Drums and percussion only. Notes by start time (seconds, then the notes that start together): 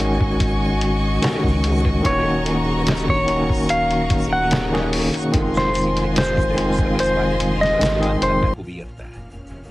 0.00 closed hi-hat
0.21 kick
0.40 kick, closed hi-hat
0.81 closed hi-hat
1.23 snare, closed hi-hat
1.44 kick
1.64 closed hi-hat
1.85 kick
2.05 kick, closed hi-hat
2.46 closed hi-hat
2.87 snare, closed hi-hat
3.08 kick
3.28 closed hi-hat
3.50 kick
3.69 closed hi-hat
3.91 closed hi-hat
4.10 kick, closed hi-hat
4.51 snare, closed hi-hat
4.75 snare
4.93 open hi-hat
5.14 closed hi-hat
5.34 kick, closed hi-hat
5.57 snare
5.75 closed hi-hat
5.97 closed hi-hat
6.16 snare, closed hi-hat
6.37 kick
6.58 closed hi-hat
6.79 kick
6.99 closed hi-hat
7.40 closed hi-hat
7.63 snare
7.81 snare, closed hi-hat
8.03 closed hi-hat
8.22 closed hi-hat
8.43 kick